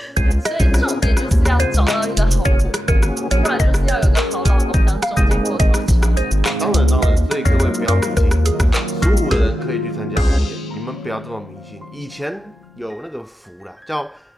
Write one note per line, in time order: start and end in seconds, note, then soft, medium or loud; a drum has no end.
0.17 0.39 C#2 loud
0.17 2.43 C#3 medium
0.17 2.43 G#3 medium
0.17 0.31 C4 medium
0.17 0.31 C#4 medium
0.17 2.43 F4 loud
0.17 0.31 F4 medium
0.17 0.32 G#4 loud
0.17 2.43 C5 medium
0.17 kick loud
0.17 shaker medium
0.31 shaker medium
0.45 0.56 D#5 medium
0.45 cross-stick loud
0.45 closed hi-hat medium
0.45 shaker medium
0.59 0.82 C2 medium
0.59 0.99 C4 medium
0.59 0.99 C#4 medium
0.59 0.99 F4 medium
0.59 0.99 G#4 medium
0.59 kick medium
0.59 shaker medium
0.74 cross-stick medium
0.74 shaker medium
0.88 shaker medium
1.02 1.14 C#2 medium
1.02 1.29 C4 medium
1.02 1.29 C#4 medium
1.02 1.29 F4 medium
1.02 1.29 G#4 medium
1.02 1.24 C#5 medium
1.02 kick loud
1.02 closed hi-hat medium
1.02 shaker medium
1.17 cross-stick medium
1.17 shaker medium
1.31 1.64 D#2 loud
1.31 kick medium
1.31 shaker medium
1.45 cross-stick loud
1.45 shaker medium
1.59 1.74 C4 medium
1.59 1.74 C#4 medium
1.59 1.74 F4 medium
1.59 1.74 G#4 medium
1.59 1.70 C5 medium
1.59 closed hi-hat medium
1.59 shaker medium
1.74 1.85 C#2 medium
1.74 shaker medium
1.88 2.29 D#5 medium
1.88 cross-stick medium
1.88 clap medium
1.88 shaker medium
2.02 shaker medium
2.17 2.39 F1 loud
2.17 closed hi-hat medium
2.17 shaker medium
2.31 shaker medium
2.45 2.68 F#1 loud
2.45 4.72 F#3 medium
2.45 2.60 A#3 medium
2.45 4.72 C#4 medium
2.45 2.60 C#4 medium
2.45 2.60 F#4 medium
2.45 4.72 G#4 medium
2.45 2.60 G#4 loud
2.45 4.72 A#4 medium
2.45 2.56 C#5 loud
2.45 kick loud
2.45 shaker medium
2.59 shaker medium
2.74 cross-stick loud
2.74 closed hi-hat medium
2.74 shaker medium
2.88 3.10 G#1 medium
2.88 3.28 A#3 medium
2.88 3.28 C#4 medium
2.88 3.28 F#4 medium
2.88 3.28 G#4 medium
2.88 3.09 A#4 medium
2.88 kick medium
2.88 shaker medium
3.03 cross-stick medium
3.03 shaker medium
3.17 shaker medium
3.31 3.42 A#1 medium
3.31 3.57 A#3 medium
3.31 3.57 C#4 medium
3.31 3.57 F#4 medium
3.31 3.58 G#4 medium
3.31 3.52 C#5 medium
3.31 closed hi-hat medium
3.31 shaker medium
3.45 cross-stick loud
3.45 shaker medium
3.60 3.93 F#1 medium
3.60 3.70 D#5 medium
3.60 kick medium
3.60 shaker medium
3.74 cross-stick medium
3.74 shaker medium
3.88 3.99 C#5 medium
3.88 closed hi-hat medium
3.88 shaker medium
4.03 4.14 F#1 medium
4.03 kick loud
4.03 shaker medium
4.17 4.57 A#4 medium
4.17 clap loud
4.17 shaker medium
4.31 shaker medium
4.45 4.72 A#3 medium
4.45 4.72 C#4 medium
4.45 4.72 F#4 medium
4.45 4.72 G#4 medium
4.45 kick loud
4.45 closed hi-hat medium
4.45 shaker medium
4.60 shaker medium
4.74 4.96 G#1 loud
4.74 4.88 G#3 medium
4.74 7.00 G#3 medium
4.74 4.88 C4 medium
4.74 7.00 C4 medium
4.74 7.00 D#4 loud
4.74 4.89 D#4 medium
4.74 4.89 G#4 loud
4.74 kick loud
4.74 shaker medium
4.88 shaker medium
5.02 5.13 F5 medium
5.02 cross-stick loud
5.02 closed hi-hat medium
5.02 shaker medium
5.16 5.39 F#1 loud
5.16 5.56 G#3 medium
5.16 5.56 C4 medium
5.16 5.56 D#4 medium
5.16 5.56 G#4 medium
5.16 kick medium
5.16 shaker medium
5.31 cross-stick medium
5.31 shaker medium
5.45 shaker medium
5.59 5.71 G#1 loud
5.59 5.86 G#3 medium
5.59 5.86 C4 medium
5.59 5.86 D#4 medium
5.59 5.86 G#4 medium
5.59 5.81 D#5 medium
5.59 kick loud
5.59 closed hi-hat medium
5.59 shaker medium
5.74 cross-stick loud
5.74 shaker medium
5.88 6.21 A#1 loud
5.88 kick medium
5.88 shaker medium
6.03 cross-stick medium
6.03 shaker medium
6.16 6.31 G#3 medium
6.16 6.31 C4 medium
6.16 6.31 D#4 medium
6.16 6.32 G#4 medium
6.16 6.28 C5 medium
6.16 closed hi-hat medium
6.16 shaker medium
6.31 6.42 G#1 medium
6.31 shaker medium
6.46 6.86 F5 medium
6.46 cross-stick loud
6.46 clap loud
6.46 shaker medium
6.60 shaker medium
6.74 6.96 C#2 loud
6.74 closed hi-hat medium
6.74 shaker medium
6.88 shaker medium
7.02 7.25 D#2 loud
7.02 9.29 D#3 medium
7.02 7.17 F#3 loud
7.02 9.29 F#3 loud
7.02 7.17 A#3 medium
7.02 9.29 A#3 medium
7.02 7.17 D#4 medium
7.02 9.29 F4 medium
7.02 7.17 F4 loud
7.02 7.13 D#5 loud
7.02 kick loud
7.02 shaker medium
7.17 shaker medium
7.31 cross-stick loud
7.31 closed hi-hat medium
7.31 shaker medium
7.45 7.68 F2 medium
7.45 7.85 F#3 medium
7.45 7.85 A#3 medium
7.45 7.85 D#4 medium
7.45 7.85 F4 medium
7.45 7.67 C#5 medium
7.45 kick medium
7.45 shaker medium
7.60 cross-stick medium
7.60 shaker medium
7.74 shaker medium
7.88 7.99 F#2 medium
7.88 8.14 F#3 medium
7.88 8.14 A#3 medium
7.88 8.14 D#4 medium
7.88 8.15 F4 medium
7.88 8.09 A#4 medium
7.88 closed hi-hat medium
7.88 shaker medium
8.02 cross-stick loud
8.02 shaker medium
8.17 8.50 D#2 loud
8.17 8.27 A#4 medium
8.17 kick medium
8.17 shaker medium
8.31 cross-stick medium
8.31 shaker medium
8.45 8.56 G#4 medium
8.45 closed hi-hat medium
8.45 shaker medium
8.60 8.71 D#2 loud
8.60 kick loud
8.60 cross-stick loud
8.60 shaker medium
8.74 9.14 A#4 medium
8.74 clap medium
8.74 shaker medium
8.88 shaker medium
9.02 9.29 F#3 medium
9.02 9.29 A#3 medium
9.02 9.29 D#4 medium
9.02 9.29 F4 medium
9.02 kick loud
9.02 closed hi-hat medium
9.02 shaker medium
9.17 shaker medium
9.31 9.47 C#2 loud
9.31 9.47 G#3 medium
9.31 9.47 C4 medium
9.31 9.47 C#4 medium
9.31 9.47 F4 loud
9.31 9.47 G#4 medium
9.31 kick loud
9.31 snare medium
10.16 10.43 C#2 loud
10.16 10.38 G#3 medium
10.16 10.38 C4 medium
10.16 10.38 C#4 medium
10.16 10.38 F4 loud
10.16 10.43 G#4 medium
10.16 kick loud
10.16 crash medium